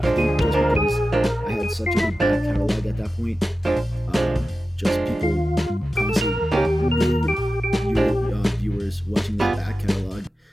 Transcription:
Already playing: A#1
0.03 F3 G#3 D4, kick, open hi-hat
0.16 D2 G#4, open hi-hat
0.39 A#4, kick, ride
0.53 F3 G#3 D4
0.75 G#4, kick
0.88 A#1, open hi-hat
1.12 F3 G#3 D4 A#4
1.24 snare, closed hi-hat
1.47 A#1 G#4
1.60 F1 G#4, open hi-hat
1.86 F4
1.96 E4, snare, closed hi-hat
2.19 G#1 F3 G#3 D4
2.33 A#1, open hi-hat
2.56 kick
2.69 snare, closed hi-hat
3.05 F1, open hi-hat
3.41 snare, closed hi-hat
3.63 F3 G#3 D4, open hi-hat
3.76 A#1, open hi-hat
4.13 B1 F3 G#3 D4, snare, closed hi-hat
4.36 kick, open hi-hat
4.48 F1, open hi-hat
4.85 F3 G#3 D4, snare, closed hi-hat
5.07 F1, open hi-hat
5.21 D#2 F4, open hi-hat
5.57 snare, closed hi-hat
5.69 G2
5.82 C#2
5.93 A#1, open hi-hat
5.97 G4
6.09 A4
6.16 snare, ride
6.21 A#4
6.41 D#2
6.51 C#2 D#3 A#3 C#4 G4, open hi-hat
6.57 G4
6.65 D#2, open hi-hat
6.91 A#4
7.00 snare, closed hi-hat
7.23 open hi-hat
7.28 G4
7.36 A#1, open hi-hat
7.64 G4
7.73 snare, closed hi-hat
7.95 F3 G#3 D4, kick, open hi-hat
8.08 A#1, open hi-hat
8.44 snare, closed hi-hat
8.80 F1, open hi-hat
9.16 F#1, snare, closed hi-hat
9.39 G3 B3 F4 G#4, open hi-hat
9.53 G1, open hi-hat
9.88 snare, closed hi-hat
10.11 G1, open hi-hat

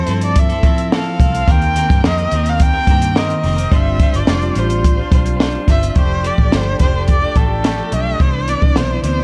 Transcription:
Already playing: A3 C4 A4 C5
0.07 G2 F3 C4 E4 A4, closed hi-hat
0.21 D5, closed hi-hat
0.36 E5, kick, closed hi-hat
0.49 C4 E4 A4, closed hi-hat
0.63 A2 F3 C4 E4 A4, kick, closed hi-hat
0.78 closed hi-hat
0.92 F3 C4 E4 A4 F5, snare
1.18 C2 F3 C4 E4 A4, kick, closed hi-hat
1.32 C4 E4 A4, closed hi-hat
1.47 D#2 D#3 A#3 C4 G4 A#4 G5, kick, closed hi-hat
1.62 closed hi-hat
1.75 D#3 C4 G4 A#4, closed hi-hat
1.89 G2 C4 G4 A#4, kick, closed hi-hat
2.04 F2 D#3 C4 G4 A#4 D#5, snare
2.18 closed hi-hat
2.31 D#2 D#3 C4 G4, closed hi-hat
2.36 A#4
2.46 F5, closed hi-hat
2.60 G5, kick, closed hi-hat
2.74 C4 G4 A#4
2.87 G2 D#3 C4 G4 A#4, kick, closed hi-hat
3.02 closed hi-hat
3.15 D#3 C4 G4 A#4 D#5, snare
3.30 closed hi-hat
3.43 F1 D#3 C4 G4 A#4, open hi-hat
3.56 C4 G4 A#4, closed hi-hat
3.70 G1 G3 D4 F4 C5, kick, closed hi-hat
3.75 E5
3.99 G3 D4 F4 C5, kick, closed hi-hat
4.13 G1 D4 F4 C5 D5, closed hi-hat
4.27 F1 G3 D4 F4 C5, snare
4.42 closed hi-hat
4.55 A1 G3 D4 F4 C5, closed hi-hat
4.70 closed hi-hat
4.84 kick, closed hi-hat
4.97 D4 F4 C5
5.11 B1 G3 D4 F4 C5, kick, closed hi-hat
5.26 closed hi-hat
5.40 G3 D4 F4 C5, snare
5.68 G1 G3 D4 F4 E5, kick, snare, closed hi-hat
5.72 C5
5.82 D4 F4 C5, closed hi-hat
5.95 F1 F3 A3 D4 G4 A4 C5, kick, closed hi-hat
6.23 F3 A3 D4 G4 D5, closed hi-hat
6.38 A1, kick
6.52 G1 F3 A3 D4 G4 C5, snare, closed hi-hat
6.66 A3 D4 G4
6.79 F1 F3 A3 D4 G4 C5, kick, closed hi-hat
6.94 A3 D4 G4
7.08 D5, kick, closed hi-hat
7.22 A3 D4 G4
7.35 A1 F3 A3 D4 G4 A4, kick, closed hi-hat
7.48 D4 G4
7.53 A3
7.63 F3 A3 D4 G4, snare, closed hi-hat
7.91 B1 F3 A3 D4 G4 E5, closed hi-hat
8.05 A3 D4 G4
8.18 C2 C3 E3 B3 D4 E4 C5, kick, closed hi-hat
8.47 C3 E3 B3 D4 D5, closed hi-hat
8.62 C2, kick
8.74 B1 C3 E3 B3 D4 C5, snare, closed hi-hat
8.90 E3 B3 D4
9.03 D2 C3 E3 B3 D4 C5, closed hi-hat
9.17 B3 D4

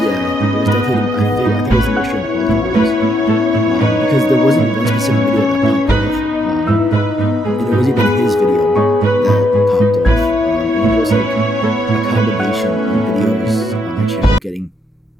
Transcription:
Already playing: B3 C#4 D#4 G#4 B4 D#5 G#5
0.40 G#2 D#4
0.66 G#2 B3 B4
0.93 G#2 D#4
1.19 G#2 G#4
1.45 G#2 D#4
1.70 A2 B3 C#4 B4 C#5, taiko
1.96 F#5 F#6
2.23 E4
2.49 A2 E4, taiko
2.63 F#4
2.75 A2 E4 B4
3.02 A2 E4
3.28 A2 A4
3.54 A2 E4
3.80 A2 D#4 B4
4.59 A2 E4
4.84 A2 C#4 B4
5.11 A2 E4
5.36 A2 A4
5.63 A2 E4
5.88 G#2 B3 D#4 B4, taiko
6.67 G#2 D#4 E4 E6
6.93 G#2 D#4 B4
7.19 G#2 D#4
7.45 G#2 G#4
7.71 G#2 D#4
7.85 F#4
7.97 G#2 G#4 B4
8.76 G#2 D#4 C#5 C#6
9.02 G#2 B4
9.27 G#2 D#4 B5
9.54 G#2 G#4
9.80 G#2 D#4
10.05 A2 B3 E4 B4 C#5 G#6, taiko
10.58 E4
10.84 A2 E4, taiko
10.98 D#4
11.10 A2 C#4 B4
11.37 A2 E4
11.61 A2 B3 A4
11.89 A2 E4
12.01 G#3
12.14 A2 A3 B4
12.39 F#5 F#6
12.67 C#4
12.94 A2
13.19 A2 E4
13.45 A2
13.60 F#4
13.72 A2 E4
13.98 A2
14.23 G#1 G#2 G#3 B3 D#4 B4, taiko

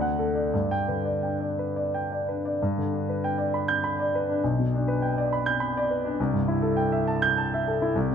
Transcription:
Already playing: D2 D5
0.01 F#5
0.19 A4
0.35 D5
0.54 G2 D5
0.71 G5
0.88 D3 B4
1.05 D5
1.23 D4 G5
1.41 D5
1.59 B4
1.76 D5
1.94 G5
2.12 D5
2.28 D4 B4
2.45 D5
2.62 G2
2.78 D3
2.93 D4
3.09 B4
3.24 G5
3.38 D5
3.54 B5
3.68 G6
3.84 B5
4.00 D5
4.15 B4
4.29 D4
4.44 B1
4.59 B2
4.74 D4
4.88 B4
5.02 G5
5.18 D5
5.33 B5
5.46 G6
5.60 B5
5.77 D5
5.90 B4
6.05 D4
6.20 C2
6.33 G2
6.48 E4
6.62 A4
6.77 G5
6.92 E5
7.07 A5
7.22 G6
7.38 A5
7.54 E5
7.68 A4
7.82 E4
7.96 C2
8.11 C3

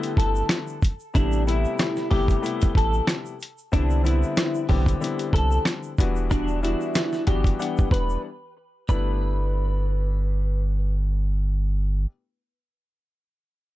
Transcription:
Already playing: D3 G3 A3 B3 E4 G4
0.03 closed hi-hat, shaker
0.17 G1 A4, kick, closed hi-hat
0.36 shaker
0.49 cross-stick, snare, closed hi-hat, shaker
0.68 shaker
0.82 kick, closed hi-hat, shaker
1.00 shaker
1.14 A1 C3 G3 A3 B3 D4 E4, kick, closed hi-hat, shaker
1.32 shaker
1.47 C3 G3 A3 B3 E4, closed hi-hat, shaker
1.65 shaker
1.79 cross-stick, snare, closed hi-hat, shaker
1.97 snare, shaker
2.10 G1 C3 G3 A3 B3 E4 G4, kick, open hi-hat
2.28 kick, closed hi-hat, shaker
2.42 C3 G3 A3 B3 E4, shaker
2.46 closed hi-hat
2.61 kick, closed hi-hat, shaker
2.75 A1 A4, kick, closed hi-hat
2.93 shaker
3.07 cross-stick, snare, closed hi-hat, shaker
3.26 shaker
3.41 closed hi-hat, shaker
3.58 shaker
3.72 C2 D3 G3 B3 C4 D4 E4, kick, closed hi-hat, shaker
3.90 shaker
4.03 D3 G3 B3 C4 E4, closed hi-hat, shaker
4.23 shaker
4.37 cross-stick, snare, closed hi-hat, shaker
4.55 shaker
4.69 B1 D3 G3 B3 C4 E4 G4, kick, open hi-hat
4.86 kick, closed hi-hat, shaker
5.01 D3 G3 B3 C4 E4, closed hi-hat, shaker
5.19 closed hi-hat, shaker
5.33 C2 A4, kick, closed hi-hat
5.51 shaker
5.65 cross-stick, snare, closed hi-hat, shaker
5.83 shaker
5.98 E1 E3 G3 B3 D4 F#4, kick, closed hi-hat, shaker
6.16 shaker
6.30 E3 G3 B3 D4 F#4, kick, closed hi-hat, shaker
6.48 shaker
6.63 E3 G3 B3 D4 E4 F#4, closed hi-hat, shaker
6.81 shaker
6.95 cross-stick, snare, closed hi-hat, shaker
7.13 snare, shaker
7.26 G1 E3 G3 B3 D4 F#4 G4, kick, closed hi-hat
7.44 kick, closed hi-hat, shaker
7.59 E3 G3 B3 D4 F#5, closed hi-hat, shaker
7.77 kick, shaker
7.91 E1 B4, kick, closed hi-hat
8.10 shaker
8.89 G1 G3 A3 B3 D4 E4 B4, kick, shaker

